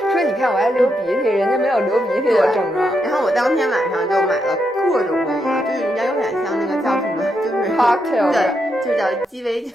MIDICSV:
0, 0, Header, 1, 2, 480
1, 0, Start_track
1, 0, Tempo, 694444
1, 954, Tempo, 674157
1, 1919, Time_signature, 4, 2, 24, 8
1, 3354, Tempo, 696864
1, 4314, Tempo, 673401
1, 6525, End_track
2, 0, Start_track
2, 0, Title_t, "Flute"
2, 0, Program_c, 0, 73
2, 5, Note_on_c, 0, 67, 86
2, 122, Note_off_c, 0, 67, 0
2, 143, Note_on_c, 0, 74, 71
2, 250, Note_off_c, 0, 74, 0
2, 266, Note_on_c, 0, 72, 64
2, 370, Note_off_c, 0, 72, 0
2, 384, Note_on_c, 0, 71, 67
2, 488, Note_off_c, 0, 71, 0
2, 502, Note_on_c, 0, 72, 74
2, 606, Note_off_c, 0, 72, 0
2, 613, Note_on_c, 0, 74, 73
2, 722, Note_off_c, 0, 74, 0
2, 729, Note_on_c, 0, 72, 72
2, 839, Note_off_c, 0, 72, 0
2, 859, Note_on_c, 0, 69, 67
2, 960, Note_off_c, 0, 69, 0
2, 964, Note_on_c, 0, 67, 82
2, 1079, Note_off_c, 0, 67, 0
2, 1094, Note_on_c, 0, 74, 69
2, 1204, Note_off_c, 0, 74, 0
2, 1211, Note_on_c, 0, 72, 69
2, 1322, Note_off_c, 0, 72, 0
2, 1326, Note_on_c, 0, 71, 69
2, 1439, Note_off_c, 0, 71, 0
2, 1447, Note_on_c, 0, 72, 76
2, 1555, Note_off_c, 0, 72, 0
2, 1560, Note_on_c, 0, 71, 69
2, 1676, Note_off_c, 0, 71, 0
2, 1693, Note_on_c, 0, 69, 74
2, 1794, Note_off_c, 0, 69, 0
2, 1798, Note_on_c, 0, 67, 68
2, 1911, Note_off_c, 0, 67, 0
2, 1915, Note_on_c, 0, 66, 92
2, 2036, Note_off_c, 0, 66, 0
2, 2049, Note_on_c, 0, 74, 72
2, 2163, Note_off_c, 0, 74, 0
2, 2181, Note_on_c, 0, 72, 64
2, 2279, Note_off_c, 0, 72, 0
2, 2284, Note_on_c, 0, 74, 72
2, 2394, Note_off_c, 0, 74, 0
2, 2399, Note_on_c, 0, 72, 76
2, 2509, Note_off_c, 0, 72, 0
2, 2513, Note_on_c, 0, 69, 68
2, 2625, Note_off_c, 0, 69, 0
2, 2629, Note_on_c, 0, 71, 74
2, 2749, Note_off_c, 0, 71, 0
2, 2755, Note_on_c, 0, 69, 70
2, 2872, Note_off_c, 0, 69, 0
2, 2878, Note_on_c, 0, 67, 98
2, 2993, Note_off_c, 0, 67, 0
2, 3012, Note_on_c, 0, 74, 72
2, 3114, Note_off_c, 0, 74, 0
2, 3118, Note_on_c, 0, 72, 70
2, 3224, Note_off_c, 0, 72, 0
2, 3228, Note_on_c, 0, 71, 65
2, 3341, Note_off_c, 0, 71, 0
2, 3345, Note_on_c, 0, 67, 79
2, 3463, Note_off_c, 0, 67, 0
2, 3469, Note_on_c, 0, 66, 65
2, 3585, Note_off_c, 0, 66, 0
2, 3594, Note_on_c, 0, 64, 74
2, 3702, Note_off_c, 0, 64, 0
2, 3707, Note_on_c, 0, 62, 69
2, 3815, Note_off_c, 0, 62, 0
2, 3819, Note_on_c, 0, 60, 94
2, 3946, Note_off_c, 0, 60, 0
2, 3963, Note_on_c, 0, 76, 70
2, 4070, Note_off_c, 0, 76, 0
2, 4074, Note_on_c, 0, 74, 74
2, 4192, Note_off_c, 0, 74, 0
2, 4212, Note_on_c, 0, 72, 70
2, 4310, Note_off_c, 0, 72, 0
2, 4314, Note_on_c, 0, 69, 72
2, 4433, Note_off_c, 0, 69, 0
2, 4440, Note_on_c, 0, 66, 69
2, 4555, Note_off_c, 0, 66, 0
2, 4566, Note_on_c, 0, 64, 67
2, 4678, Note_off_c, 0, 64, 0
2, 4693, Note_on_c, 0, 62, 69
2, 4801, Note_off_c, 0, 62, 0
2, 4805, Note_on_c, 0, 60, 95
2, 4917, Note_off_c, 0, 60, 0
2, 4938, Note_on_c, 0, 76, 71
2, 5043, Note_off_c, 0, 76, 0
2, 5053, Note_on_c, 0, 74, 73
2, 5160, Note_off_c, 0, 74, 0
2, 5166, Note_on_c, 0, 69, 61
2, 5276, Note_off_c, 0, 69, 0
2, 5284, Note_on_c, 0, 67, 72
2, 5395, Note_off_c, 0, 67, 0
2, 5400, Note_on_c, 0, 64, 61
2, 5512, Note_off_c, 0, 64, 0
2, 5526, Note_on_c, 0, 66, 69
2, 5636, Note_off_c, 0, 66, 0
2, 5644, Note_on_c, 0, 64, 65
2, 5755, Note_off_c, 0, 64, 0
2, 5767, Note_on_c, 0, 62, 88
2, 5877, Note_off_c, 0, 62, 0
2, 5890, Note_on_c, 0, 78, 67
2, 5998, Note_off_c, 0, 78, 0
2, 6019, Note_on_c, 0, 76, 62
2, 6123, Note_off_c, 0, 76, 0
2, 6143, Note_on_c, 0, 72, 65
2, 6245, Note_off_c, 0, 72, 0
2, 6254, Note_on_c, 0, 74, 76
2, 6361, Note_off_c, 0, 74, 0
2, 6372, Note_on_c, 0, 72, 60
2, 6480, Note_off_c, 0, 72, 0
2, 6486, Note_on_c, 0, 71, 68
2, 6525, Note_off_c, 0, 71, 0
2, 6525, End_track
0, 0, End_of_file